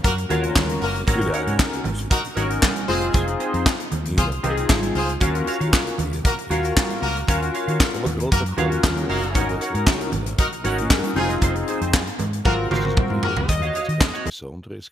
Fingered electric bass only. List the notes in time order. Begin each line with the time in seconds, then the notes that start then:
0.04 F#2
0.30 D#2
0.56 D#2
0.82 F#1
1.08 G#1
1.47 G#2
1.85 G#1
2.37 G#1
2.89 F1
3.14 F1
3.54 F2
3.92 D#2
4.18 C2
4.44 C2
4.70 G#1
4.95 C#2
5.21 D#2
5.61 D#3
5.99 D#2
6.50 D#2
7.02 C#2
7.28 D#2
7.68 D#3
8.06 D#2
8.32 F#2
8.57 D#2
8.84 D#2
9.09 F#1
9.35 G#1
9.74 G#2
10.12 G#1
10.64 G#1
11.16 F1
11.42 F1
11.81 F2
12.20 G#2
12.45 G#1
12.71 G#1
13.11 G#2
13.37 C#2
13.49 D#2
13.89 D#3
14.26 D#2